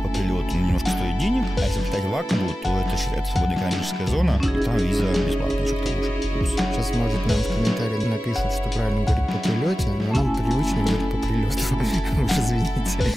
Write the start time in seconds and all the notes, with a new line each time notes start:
Already playing: F#1 A3 C#4 E4 A4 G#5
0.14 F#4, closed hi-hat
0.50 F#1, closed hi-hat
0.69 kick
0.85 F#5, snare, closed hi-hat
1.21 closed hi-hat
1.43 snare
1.57 B4, kick, open hi-hat
1.78 snare
1.93 F#4, closed hi-hat
2.29 snare, closed hi-hat
2.48 closed hi-hat
2.65 F#1 F#5, closed hi-hat
2.86 snare
3.00 closed hi-hat
3.36 F#5, kick, closed hi-hat
3.56 snare
3.71 snare, closed hi-hat
3.92 snare
4.07 C#2 F#4, kick, closed hi-hat
4.28 snare
4.40 F#1 C#4 D#4 E4 F#4 C#5 D#5, kick, closed hi-hat
4.45 E4 G#4
4.62 closed hi-hat
4.79 closed hi-hat
4.99 snare
5.14 G#4, snare, closed hi-hat
5.50 F#1, closed hi-hat
5.86 F#4, closed hi-hat
6.22 F#1, closed hi-hat
6.41 kick
6.57 F#5, snare, closed hi-hat
6.93 closed hi-hat
7.14 snare
7.29 E4 B4, kick, open hi-hat
7.50 snare
7.64 F#4, snare, closed hi-hat
8.00 closed hi-hat
8.36 F#1 F#5, closed hi-hat
8.72 closed hi-hat
9.07 C#2 F#5, kick, closed hi-hat
9.29 snare
9.43 snare, closed hi-hat
9.64 snare
9.79 F#4, kick, closed hi-hat
10.00 snare
10.11 A3 C#4 F#4 A4, kick, closed hi-hat
10.15 F#1 E4 G#5
10.34 closed hi-hat
10.51 closed hi-hat
10.72 snare
10.86 A4, snare, closed hi-hat, tambourine
11.22 F#1, closed hi-hat
11.57 F#4, closed hi-hat
11.94 F#1, closed hi-hat
12.12 kick
12.29 F#5, snare, closed hi-hat, tambourine
12.65 closed hi-hat
12.86 snare
13.00 B4, kick, open hi-hat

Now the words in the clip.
по прилету, немножко стоит денег. А если летать в Акабу, то это считается свободная экономическая зона, и там виза бесплатная еще к тому же. Упс. Сейчас, может, нам в комментарии напишут, что правильно говорить по прилете, но нам привычнее говорить по прилету. Уж извините.